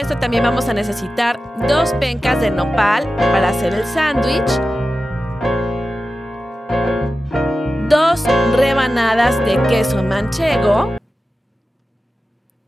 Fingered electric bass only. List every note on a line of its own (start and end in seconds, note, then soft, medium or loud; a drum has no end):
0.02 0.28 A#1 medium
0.34 1.11 A#1 medium
1.45 muted fingered electric bass stroke soft
1.61 1.87 A#1 medium
1.93 2.18 C#2 medium
2.24 2.50 C2 medium
2.56 2.82 C2 medium
3.03 3.17 G#1 medium
3.20 4.11 A#1 medium
4.15 4.41 C#2 medium
4.47 4.73 C2 medium
4.79 5.05 C2 medium
5.10 5.36 A#1 medium
5.42 6.45 A#1 medium
6.70 6.95 A#1 medium
7.01 7.27 C#2 loud
7.34 7.46 C2 medium
7.65 7.91 C2 medium
8.13 8.26 G#1 medium
8.29 9.20 A#1 loud
9.24 9.50 C#2 medium
9.56 9.81 C2 medium
9.88 10.14 C2 medium
10.20 10.45 A#1 medium
10.51 10.98 A#1 medium